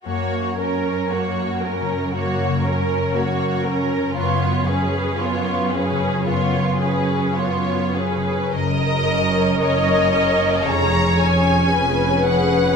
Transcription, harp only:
X:1
M:4/4
L:1/16
Q:1/4=56
K:F#
V:1 name="Harp"
(3F,,2 C2 A2 (3C2 F2 C,2 (3C2 C,2 A2 (3C2 F2 C,2 | (3F,,2 C2 B2 (3C2 E2 C,2 (3F,,2 C2 B2 (3C2 E2 C,2 | F,, C A c f c A C E,, C c G g c G C |]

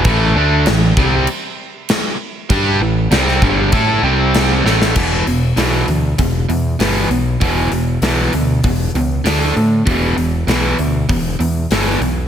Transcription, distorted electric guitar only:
X:1
M:4/4
L:1/8
Q:1/4=98
K:Em
V:1 name="Distorted electric guitar" clef=bass
[A,,E,A,] [D,A,D] [A,,E,] [C,G,C] z4 | [G,DG] [A,,E,] [C,G,C] [G,,D,G,] [A,EA] [C,G,C]2 [A,,E,A,] | [E,,B,,E,] [E,,B,,] [E,,B,,E,] [E,,B,,] [E,,B,,] [E,,B,,] [E,,B,,E,] [E,,B,,] | [E,,B,,E,] [E,,B,,] [E,,B,,E,] [E,,B,,] [E,,B,,] [E,,B,,] [D,A,D] [D,A,] |
[E,,B,,E,] [E,,B,,] [E,,B,,E,] [E,,B,,] [E,,B,,] [E,,B,,] [E,,B,,E,] [E,,B,,] |]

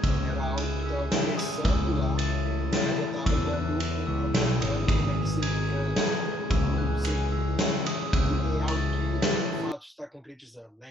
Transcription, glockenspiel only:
X:1
M:3/4
L:1/8
Q:1/4=111
K:C#m
V:1 name="Glockenspiel"
e' f'2 e'2 d' | e'2 a'2 a'2 | e' f'2 e'2 d' | d'2 g'2 g'2 |
e' f'2 e'2 d' | e'2 a'2 a'2 |]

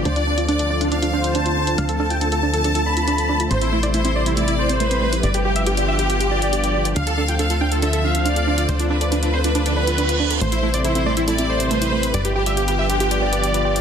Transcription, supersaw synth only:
X:1
M:4/4
L:1/16
Q:1/4=139
K:Ddor
V:1 name="Supersaw synth"
c D D d D D d D D D c4- c z | f A A g A A a A A A b4- b z | c E E d E E d E E E c4- c z | d G G e G G e G G G d4- d z |
f A A g A A g A A A f4- f z | c D D d D D c D D D B4- B z | c E E d E E d E E E c4- c z | d G G e G G e G G G d4- d z |]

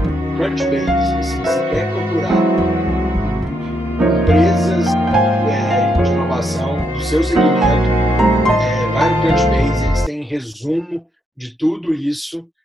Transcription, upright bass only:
X:1
M:4/4
L:1/8
Q:"Swing" 1/4=72
K:Dblyd
V:1 name="Upright bass" clef=bass
E,,2 D,, z A,, z (3=E,, C,, A,,, | D,,2 F,,2 A,,2 F,,2 | C,, z B,,,2 =A,,,2 (3C,, A,,, F,,, |]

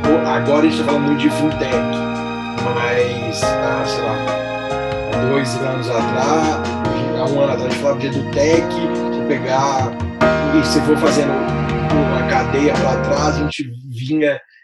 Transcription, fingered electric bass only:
X:1
M:4/4
L:1/16
Q:1/4=71
K:Eb
V:1 name="Fingered electric bass" clef=bass
B,,,3 G,,,3 B,,,2 B,,,4 G,,,2 G,,,2 | C,,3 B,,,3 C,,2 B,,,4 A,,,2 F,,,2 | B,,,3 G,,,3 A,,,2 B,,,8 | E,,3 C,,3 D,,2 E,,4 D,,2 E,,2 |]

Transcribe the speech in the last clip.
Agora a gente está falando muito de fintech, mas há, sei lá, há dois anos atrás, há um ano atrás a gente falava de edutech, você pegar e se for fazendo a cadeia para trás, a gente vinha